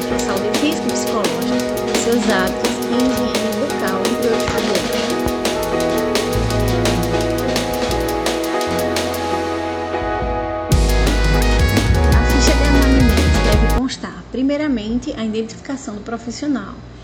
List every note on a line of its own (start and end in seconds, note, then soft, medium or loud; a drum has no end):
0.00 5.06 G#3 medium
0.00 0.10 B3 medium
0.00 5.06 B3 medium
0.00 0.10 F#4 medium
0.00 9.28 F#4 medium
0.00 0.11 G#4 medium
0.00 0.11 A#4 medium
0.00 5.06 A#4 medium
0.00 0.12 D#5 medium
0.00 7.87 D#5 medium
0.00 closed hi-hat medium
0.00 shaker medium
0.10 0.33 B3 medium
0.10 0.34 F#4 medium
0.10 0.35 G#4 medium
0.10 0.35 A#4 medium
0.10 0.35 D#5 loud
0.19 closed hi-hat medium
0.29 snare soft
0.29 closed hi-hat soft
0.34 0.86 B3 medium
0.34 0.87 F#4 medium
0.34 0.87 G#4 medium
0.34 0.88 A#4 medium
0.34 closed hi-hat medium
0.34 shaker medium
0.39 0.88 D#5 medium
0.54 snare loud
0.54 closed hi-hat medium
0.63 snare soft
0.72 closed hi-hat medium
0.72 shaker medium
0.81 closed hi-hat soft
0.87 1.48 B3 medium
0.87 1.49 F#4 medium
0.87 1.49 G#4 medium
0.87 1.50 A#4 medium
0.87 closed hi-hat medium
0.91 1.50 D#5 medium
0.99 closed hi-hat soft
0.99 shaker soft
1.06 snare soft
1.06 closed hi-hat medium
1.06 shaker medium
1.24 snare loud
1.24 closed hi-hat medium
1.34 closed hi-hat soft
1.34 shaker soft
1.42 closed hi-hat medium
1.42 shaker medium
1.50 1.73 B3 medium
1.50 1.74 F#4 medium
1.50 1.75 G#4 medium
1.50 1.75 A#4 medium
1.50 1.76 D#5 loud
1.50 snare soft
1.59 closed hi-hat medium
1.69 closed hi-hat soft
1.75 2.26 B3 medium
1.75 2.27 F#4 medium
1.75 2.28 G#4 medium
1.75 2.28 A#4 medium
1.75 closed hi-hat medium
1.75 shaker medium
1.79 2.29 D#5 medium
1.87 snare medium
1.94 snare loud
1.94 closed hi-hat medium
2.03 snare soft
2.12 closed hi-hat medium
2.12 open hi-hat medium
2.12 shaker medium
2.21 snare loud
2.21 closed hi-hat medium
2.28 2.88 B3 medium
2.28 2.89 F#4 medium
2.28 2.90 G#4 medium
2.28 2.90 A#4 medium
2.28 closed hi-hat medium
2.32 2.91 D#5 medium
2.39 closed hi-hat soft
2.39 shaker soft
2.47 closed hi-hat medium
2.47 shaker medium
2.64 snare loud
2.64 closed hi-hat medium
2.82 closed hi-hat medium
2.82 shaker medium
2.91 3.14 B3 loud
2.91 3.15 F#4 medium
2.91 3.16 G#4 medium
2.91 3.16 A#4 medium
2.91 3.16 D#5 loud
2.99 closed hi-hat medium
3.09 snare soft
3.09 closed hi-hat soft
3.16 3.66 B3 medium
3.16 3.68 F#4 medium
3.16 3.68 G#4 medium
3.16 3.69 A#4 medium
3.16 3.69 D#5 medium
3.16 closed hi-hat medium
3.16 shaker medium
3.34 snare loud
3.34 closed hi-hat medium
3.44 snare soft
3.52 closed hi-hat medium
3.52 shaker medium
3.62 closed hi-hat soft
3.68 4.29 B3 medium
3.68 4.29 F#4 medium
3.68 4.30 G#4 medium
3.68 4.30 A#4 medium
3.68 closed hi-hat medium
3.72 4.31 D#5 medium
3.79 closed hi-hat soft
3.79 shaker soft
3.87 closed hi-hat medium
3.87 shaker medium
4.05 snare loud
4.05 closed hi-hat medium
4.14 shaker soft
4.23 closed hi-hat medium
4.23 shaker medium
4.31 4.54 B3 medium
4.31 4.55 F#4 medium
4.31 4.56 G#4 medium
4.31 4.56 A#4 medium
4.31 4.56 D#5 loud
4.31 snare medium
4.40 closed hi-hat medium
4.50 closed hi-hat soft
4.56 5.07 B3 medium
4.56 5.08 F#4 medium
4.56 5.09 G#4 medium
4.56 5.09 A#4 medium
4.56 snare medium
4.56 closed hi-hat medium
4.56 shaker medium
4.60 5.10 D#5 medium
4.60 snare medium
4.60 closed hi-hat medium
4.67 snare loud
4.67 closed hi-hat medium
4.75 snare loud
4.75 closed hi-hat medium
4.84 snare loud
4.84 closed hi-hat medium
4.93 snare medium
4.93 closed hi-hat medium
4.93 shaker medium
4.98 snare medium
4.98 closed hi-hat medium
5.02 snare medium
5.02 closed hi-hat medium
5.08 9.27 E3 medium
5.08 5.69 B3 medium
5.08 5.70 E4 medium
5.08 5.70 F#4 medium
5.08 9.28 G#4 medium
5.08 5.71 G#4 medium
5.08 9.28 B4 medium
5.08 closed hi-hat medium
5.08 riser medium
5.13 5.71 D#5 medium
5.20 closed hi-hat soft
5.20 shaker soft
5.28 closed hi-hat medium
5.28 shaker medium
5.45 snare loud
5.45 closed hi-hat medium
5.62 closed hi-hat medium
5.62 shaker medium
5.71 5.95 B3 loud
5.71 5.96 E4 medium
5.71 5.96 F#4 medium
5.71 5.96 G#4 medium
5.71 5.97 D#5 loud
5.80 closed hi-hat medium
5.90 snare soft
5.90 closed hi-hat soft
5.96 6.47 B3 medium
5.96 6.48 E4 medium
5.96 6.49 F#4 medium
5.96 6.49 G#4 medium
5.96 closed hi-hat medium
5.96 shaker medium
6.00 6.50 D#5 medium
6.15 snare loud
6.15 closed hi-hat medium
6.25 snare soft
6.33 closed hi-hat medium
6.33 shaker medium
6.43 closed hi-hat soft
6.48 7.09 B3 medium
6.48 7.10 E4 medium
6.48 7.10 F#4 medium
6.48 7.11 G#4 medium
6.48 closed hi-hat medium
6.52 7.11 D#5 medium
6.60 closed hi-hat soft
6.60 shaker soft
6.68 snare soft
6.68 closed hi-hat medium
6.68 shaker medium
6.85 snare loud
6.85 closed hi-hat medium
6.95 closed hi-hat soft
6.95 shaker soft
7.03 closed hi-hat medium
7.03 shaker medium
7.12 7.35 B3 loud
7.12 7.36 E4 medium
7.12 7.36 F#4 medium
7.12 7.37 G#4 medium
7.12 7.37 D#5 loud
7.12 snare medium
7.21 closed hi-hat medium
7.30 closed hi-hat soft
7.36 7.88 B3 medium
7.36 7.89 E4 medium
7.36 7.89 F#4 medium
7.36 7.90 G#4 medium
7.36 closed hi-hat medium
7.36 shaker medium
7.40 7.90 D#5 medium
7.47 snare soft
7.56 snare loud
7.56 closed hi-hat medium
7.66 snare soft
7.74 closed hi-hat medium
7.74 open hi-hat medium
7.74 shaker medium
7.82 snare loud
7.82 closed hi-hat medium
7.89 8.50 B3 medium
7.89 8.50 E4 medium
7.89 9.30 E4 medium
7.89 8.51 F#4 medium
7.89 8.52 G#4 medium
7.89 closed hi-hat medium
7.93 8.52 D#5 medium
8.00 closed hi-hat soft
8.00 shaker soft
8.09 closed hi-hat medium
8.09 shaker medium
8.26 snare loud
8.26 closed hi-hat medium
8.44 closed hi-hat medium
8.44 shaker medium
8.52 8.75 B3 loud
8.52 8.77 E4 medium
8.52 8.77 F#4 medium
8.52 8.77 G#4 medium
8.52 8.77 D#5 loud
8.61 closed hi-hat medium
8.71 snare soft
8.71 closed hi-hat soft
8.77 9.28 B3 medium
8.77 9.29 E4 medium
8.77 9.30 F#4 medium
8.77 9.30 G#4 medium
8.77 closed hi-hat medium
8.77 shaker medium
8.81 9.31 D#5 medium
8.96 snare loud
8.96 closed hi-hat medium
9.05 snare soft
9.14 closed hi-hat medium
9.14 shaker medium
9.29 9.90 B3 medium
9.29 9.91 E4 medium
9.29 9.91 F#4 medium
9.29 9.92 G#4 medium
9.34 9.92 D#5 loud
9.92 10.16 B3 loud
9.92 10.17 E4 medium
9.92 10.17 F#4 medium
9.92 10.17 G#4 medium
9.92 10.18 D#5 loud
10.17 10.68 B3 medium
10.17 10.69 E4 medium
10.17 10.69 F#4 medium
10.17 10.70 G#4 medium
10.21 10.71 D#5 medium
10.70 11.61 G#1 loud
10.70 11.31 B3 medium
10.70 13.78 B3 medium
10.70 13.78 D#4 medium
10.70 11.31 F#4 medium
10.70 13.78 F#4 medium
10.70 11.32 G#4 medium
10.70 11.32 A#4 medium
10.70 13.78 A#5 loud
10.70 kick loud
10.70 closed hi-hat medium
10.70 crash loud
10.70 downlifter medium
10.70 high conga medium
10.70 shaker medium
10.74 11.33 D#5 medium
10.81 high bongo soft
10.89 11.08 G#4 medium
10.89 closed hi-hat medium
10.89 shaker medium
10.99 high conga medium
11.07 11.43 B4 loud
11.07 snare loud
11.07 closed hi-hat loud
11.07 closed hi-hat medium
11.07 high bongo medium
11.07 shaker medium
11.24 closed hi-hat medium
11.24 high conga loud
11.33 11.57 B3 loud
11.33 11.57 F#4 medium
11.33 11.58 G#4 medium
11.33 11.58 A#4 medium
11.33 11.58 D#5 loud
11.33 shaker soft
11.42 11.59 D#5 loud
11.42 closed hi-hat loud
11.42 closed hi-hat medium
11.42 high bongo medium
11.42 shaker medium
11.51 snare soft
11.51 closed hi-hat soft
11.58 11.96 G#2 medium
11.58 11.92 C#5 loud
11.58 kick medium
11.58 closed hi-hat medium
11.58 high conga medium
11.58 shaker soft
11.69 high bongo medium
11.69 shaker medium
11.77 snare loud
11.77 closed hi-hat loud
11.77 closed hi-hat medium
11.77 shaker medium
11.86 kick loud
11.86 snare soft
11.86 high conga medium
11.94 12.23 C#2 loud
11.94 12.03 B3 loud
11.94 12.03 F#4 medium
11.94 12.03 G#4 medium
11.94 12.04 A#4 medium
11.94 12.04 C#5 loud
11.94 closed hi-hat medium
11.94 shaker soft
12.04 closed hi-hat soft
12.04 high bongo medium
12.10 12.71 B3 medium
12.10 12.71 F#4 medium
12.10 12.72 G#4 medium
12.10 12.84 B4 loud
12.10 12.72 A#5 medium
12.10 kick loud
12.10 closed hi-hat loud
12.10 closed hi-hat medium
12.10 high conga loud
12.10 shaker medium
12.14 12.73 D#5 loud
12.22 13.01 A#1 medium
12.29 snare soft
12.29 closed hi-hat medium
12.29 high bongo medium
12.29 shaker medium
12.39 high conga medium
12.47 snare loud
12.47 closed hi-hat medium
12.47 shaker soft
12.57 closed hi-hat soft
12.64 closed hi-hat medium
12.64 open hi-hat medium
12.64 high bongo medium
12.64 high conga medium
12.73 12.97 B3 loud
12.73 12.98 F#4 medium
12.73 12.98 G#4 medium
12.73 12.98 A#4 medium
12.73 12.98 D#5 loud
12.73 snare medium
12.73 shaker soft
12.82 13.00 A#4 loud
12.82 closed hi-hat medium
12.82 closed hi-hat loud
12.82 shaker medium
12.92 closed hi-hat soft
12.92 high bongo medium
13.00 13.34 D#2 medium
13.00 13.78 G#4 medium
13.00 kick loud
13.00 closed hi-hat medium
13.00 high conga medium
13.00 shaker soft
13.09 snare medium
13.09 shaker medium
13.17 snare loud
13.17 closed hi-hat medium
13.17 closed hi-hat loud
13.17 shaker medium
13.26 kick medium
13.26 snare soft
13.26 high bongo medium
13.26 high conga medium
13.34 13.51 G#1 medium
13.34 13.43 B3 loud
13.34 13.43 F#4 medium
13.34 13.44 G#4 medium
13.34 13.44 A#4 medium
13.34 13.44 C#5 loud
13.34 snare loud
13.34 closed hi-hat medium
13.34 shaker soft
13.44 snare loud
13.44 closed hi-hat medium
13.44 closed hi-hat soft
13.50 13.78 G#1 loud
13.50 13.78 B3 medium
13.50 13.78 F#4 medium
13.50 13.78 G#4 medium
13.50 13.78 A#4 medium
13.50 kick loud
13.50 closed hi-hat medium
13.50 closed hi-hat loud
13.50 high bongo medium
13.50 high conga medium
13.50 shaker soft
13.54 13.78 D#5 loud
13.70 closed hi-hat medium
13.70 shaker medium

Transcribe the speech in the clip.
sua saúde física e psicológica, seus hábitos e higiene bucal, entre outros fatores. Na ficha de anamnese deve constar, primeiramente, a identificação do profissional.